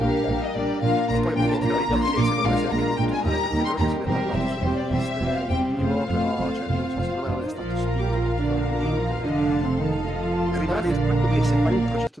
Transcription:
0.01 A#1 A#2 G3 D4 G4 A#4 F5
0.28 A#1 A#2 G3 D4 G4 A#4
0.43 D#5
0.55 A#1 A#2 G3 D4 G4 A#4 D5
0.82 A#1 A#2 A#3 D4 F4 A#4 F5
1.08 A#1 A#2 A#3 D4 F4 A#4 A#5
1.35 A#1 A#2 A#3 D4 F4 A#4 G5
1.49 A5
1.61 A#1 A#2 A#3 D4 F4 A#4 A#5
1.89 A#1 A#2 A#3 D4 F4 A#4
2.03 C6
2.16 A#1 A#2 A#3 D4 F4 A#4 D6
2.44 A#1 A#2 G#3 D4 F4 A#4 F5
2.70 A#1 A#2 G#3 D4 F4 A#4 A#5
2.97 A#1 A#2 G#3 D4 F4 A#4 G5
3.12 G#5
3.24 D#2 G3 D#4 G4 A#4 A#5
3.51 D#2 G3 D#4 G4 A#4
3.65 C6
3.78 D#2 G3 D#4 G4 A#4 A#5
4.05 E1 E2 G3 C4 G4 A#4 C5
4.34 E1 E2 G3 C4 G4 C5 E5
4.62 E1 E2 G3 C4 G4 C5
4.77 D5
4.90 E1 E2 G3 C4 G4 C5 E5
5.20 E1 E2 G3 C4 G4 C5
5.36 F5
5.49 E1 E2 G3 C4 G4 C5 G5
5.79 F1 F2 A3 C4 F4 C5 F5
6.09 F1 F2 A3 C4 F4 C5
6.38 F1 F2 A3 C4 F4 C5
6.68 F1 F2 C4 F4 C5
6.98 F1 F2 F4 C5
7.27 F1 F2 D4 F4 C5
7.43 D#4
7.56 A#1 F3 F4 A#4 D5 F5
7.71 F5
7.85 A#5
7.99 G3 G4 D6
8.12 F3 F4 A#5
8.26 F5
8.40 D3 D4 D5
8.54 F5
8.68 A#5
8.81 D#3 D#4 D6
8.97 F3 F4 A#5
9.10 F5
9.23 F1 D3 D4 A4 D#5
9.37 F5
9.50 A5
9.64 C3 C4 C6
9.78 D#3 D#4 A5
9.93 F5
10.06 F3 F4 D#5
10.21 F5
10.34 A5
10.47 C6
10.61 A5
10.75 F5
10.88 A#1 D3 D4 A#4 D5 F5
11.02 F5
11.14 A#5
11.28 D#3 D#4 D6
11.43 D3 D4 A#5
11.56 F5
11.71 A#2 A#3 D5
11.83 F5
11.97 A#5

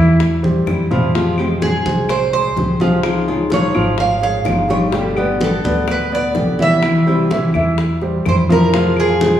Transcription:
Already playing: E2 E3 G3 C4 E4 E5
0.20 muted nylon-string guitar stroke, high bongo, high conga
0.43 G3 G4 C5, high bongo, high conga
0.66 F2 E3 G3 C4 E4, high bongo, low bongo, claves
0.91 E3 F3 G3 C4 E4 F4 F5, high bongo, low conga
1.15 C3 F3 G#3 C4 F4 G4 F5, high bongo, high conga
1.38 F3 G#3 C4 G4 C5, high conga, claves
1.62 F3 G#3 C4 G#4, high bongo, high conga
1.85 C2 G#3 C5, high bongo, high conga
2.09 C5, muted nylon-string guitar stroke, high bongo, high conga, claves
2.33 G#3 G#4 C5, high bongo, high conga
2.56 C#2 F3 G#3 C4 G4, high bongo, low bongo, high conga
2.80 F3 G#3 C4 F4 G4 G#4 F5, high bongo, high conga
3.03 C#3 F3 G#3 D#4 F4, high bongo, high conga, claves
3.28 F3 G#3 D#4 F4 G#4 C#5, high conga
3.50 F3 G#3 D#4 F4 C#5 F5, high bongo, high conga
3.74 G#1 F3 F4 F5, high bongo, high conga, claves
3.98 F5, muted nylon-string guitar stroke, high bongo, high conga
4.21 G#3 G#4 C#5 F5, high bongo, high conga
4.45 G1 F3 G#3 D#4 F4, high bongo, low bongo, high conga, claves
4.69 F3 G3 G#3 D#4 F4 G4 C#5 G5, high bongo, high conga
4.92 B2 D3 G3 B3 G4 G5, high bongo, high conga
5.17 D3 G3 B3 G4 B4 D5, high conga, claves
5.40 D3 G3 B3 G4 A4, high bongo, high conga
5.64 D2 B3 B4 D5, high bongo, high conga
5.88 B4, muted nylon-string guitar stroke, high bongo, high conga, claves
6.11 B3 B4 D5, high bongo, high conga
6.35 C2 D3 G3 B3 G4, high bongo, low bongo, high conga
6.59 D3 E3 G3 B3 E4 G4 E5, high bongo, high conga
6.83 C3 E3 G3 C4 E4, high bongo, high conga, claves
7.07 E3 G3 C4 E4 G4 C5, high conga
7.30 E3 G3 C4 E4 E5, high bongo, high conga
7.54 E2 E3 E4 E5, high bongo, high conga, claves
7.78 muted nylon-string guitar stroke, high bongo, high conga
8.01 G3 G4 C5, high bongo, high conga
8.26 F2 E3 G3 C4 E4 C5, high bongo, low bongo, high conga, claves
8.49 E3 F3 G3 C4 E4 F4 A#4 F5, high bongo, high conga
8.73 C3 F3 G#3 C4 F4 F5, high bongo, high conga
8.97 G#4, high conga, claves
9.21 F3 G#3 C4 F4 G#4 C5, high bongo, high conga

